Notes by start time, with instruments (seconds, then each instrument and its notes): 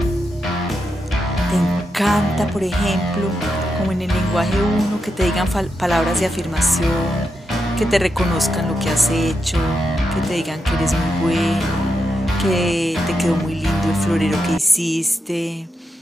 0.01 picked electric bass C1, overdriven electric guitar C2, kick, open hi-hat
0.44 picked electric bass F1, overdriven electric guitar F2
0.69 picked electric bass C1, overdriven electric guitar C2, snare, open hi-hat
1.12 picked electric bass C1, overdriven electric guitar C2, kick
1.37 picked electric bass F1, overdriven electric guitar F2, kick, open hi-hat
1.80 muted overdriven electric guitar stroke, muted picked electric bass stroke
2.05 picked electric bass D#1, overdriven electric guitar D#2, snare, open hi-hat
2.49 picked electric bass F1, overdriven electric guitar F2
2.73 picked electric bass F1, overdriven electric guitar F2, kick, open hi-hat
3.30 snare
3.41 picked electric bass D#1, overdriven electric guitar D#2, snare, open hi-hat
3.85 picked electric bass F1, overdriven electric guitar F2
4.09 picked electric bass G#1, overdriven electric guitar G#2, kick, open hi-hat
4.52 picked electric bass F1, overdriven electric guitar F2, kick
4.79 snare, open hi-hat
5.01 snare
5.21 picked electric bass G#1, overdriven electric guitar G#2, kick
5.47 picked electric bass F1, overdriven electric guitar F2, kick, open hi-hat
5.90 picked electric bass A#1, overdriven electric guitar A#2
6.03 snare
6.15 picked electric bass F1, overdriven electric guitar F2, snare, open hi-hat
6.57 picked electric bass F1, overdriven electric guitar F2, kick
6.82 picked electric bass C1, overdriven electric guitar C2, kick, open hi-hat
7.25 muted overdriven electric guitar stroke
7.50 picked electric bass A#1, overdriven electric guitar A#2, snare, open hi-hat
7.93 picked electric bass C1, overdriven electric guitar C2
8.19 picked electric bass C1, overdriven electric guitar C2, kick, open hi-hat
8.75 snare
8.86 picked electric bass A#1, overdriven electric guitar A#2, snare, open hi-hat
9.29 picked electric bass C1, overdriven electric guitar C2
9.54 picked electric bass D#1, overdriven electric guitar D#2, kick, open hi-hat
9.98 picked electric bass C1, overdriven electric guitar C2, kick
10.23 snare, open hi-hat
10.45 snare
10.66 picked electric bass D#1, overdriven electric guitar D#2, kick
10.91 picked electric bass F1, overdriven electric guitar F2, kick, open hi-hat
11.34 picked electric bass G1, overdriven electric guitar G2
11.60 picked electric bass C1, overdriven electric guitar C2, snare, open hi-hat
12.28 picked electric bass G1, overdriven electric guitar G2, kick, open hi-hat
12.71 muted overdriven electric guitar stroke, muted picked electric bass stroke
12.96 picked electric bass F1, overdriven electric guitar F2, snare, open hi-hat
13.18 snare
13.40 picked electric bass G1, overdriven electric guitar G2
13.65 picked electric bass G1, overdriven electric guitar G2, kick, open hi-hat
14.33 picked electric bass F1, overdriven electric guitar F2, snare, open hi-hat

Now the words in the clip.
Te encanta, por ejemplo, como en el lenguaje uno, que te digan palabras de afirmación, que te reconozcan lo que has hecho, que te digan que eres muy bueno, que te quedó muy lindo el florero que hiciste,